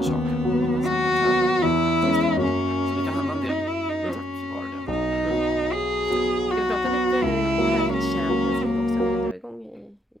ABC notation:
X:1
M:3/4
L:1/16
Q:1/4=78
K:B
V:1 name="Cello"
B,4 F4 E4 | C4- C D E D C4 | D4 G4 F4 | E4 C4 A,4 |]
V:2 name="Grand piano" clef=bass
D,,2 [F,B,]4 [F,B,]2 E,,2 [G,B,C]2 | [F,,F,A,C]12 | B,,,2 [F,B,]4 [F,B,]4 [F,B,]2 | C,,2 [F,A,]4 [F,A,]4 [F,A,]2 |]